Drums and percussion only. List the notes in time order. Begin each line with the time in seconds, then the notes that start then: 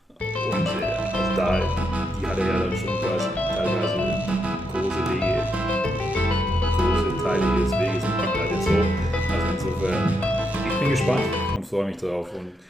0.20 high conga, long guiro
0.51 high conga, short guiro
0.67 short guiro
0.82 high conga, long guiro
1.00 high conga
1.14 high conga, short guiro
1.30 high conga, short guiro
1.46 high conga, long guiro
1.76 high conga, short guiro
1.93 short guiro
2.08 high conga, long guiro
2.25 high conga
2.40 high conga, short guiro
2.55 high conga, short guiro
2.71 high conga, long guiro
3.02 high conga, short guiro
3.18 short guiro
3.33 high conga, long guiro
3.50 high conga
3.64 high conga, short guiro
3.80 short guiro
3.96 high conga, long guiro
4.13 high conga
4.28 high conga, short guiro
4.43 low conga, short guiro
4.59 long guiro
4.90 low conga, short guiro
5.06 low conga, short guiro
5.22 high conga, long guiro
5.53 high conga, short guiro
5.68 short guiro
5.84 high conga, low conga, long guiro
6.16 high conga, short guiro
6.31 short guiro
6.47 high conga, low conga, long guiro
6.79 high conga, short guiro
6.94 short guiro
7.10 high conga, low conga, long guiro
7.26 high conga
7.41 high conga, low conga, short guiro
7.56 short guiro
7.72 high conga, long guiro
8.03 high conga, short guiro
8.19 short guiro
8.35 high conga, low conga, long guiro
8.50 high conga
8.66 high conga, short guiro
8.82 short guiro
8.97 high conga, low conga, long guiro
9.29 high conga, short guiro
9.44 short guiro
9.60 high conga, low conga, long guiro
9.77 high conga
9.91 high conga, low conga, short guiro
10.07 short guiro
10.23 high conga, high timbale, long guiro
10.54 high conga, high timbale, short guiro
10.70 high timbale, short guiro
10.85 high conga, low conga, high timbale, long guiro
11.01 high conga
11.17 high conga, high timbale, short guiro
11.33 high timbale, short guiro
11.48 high conga, low conga, high timbale, long guiro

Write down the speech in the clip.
Und also da die hat er ja dann schon quasi teilweise große Wege, große Teile ihres Weges mitbegleitet. So, also insofern, ich bin gespannt und freue mich darauf und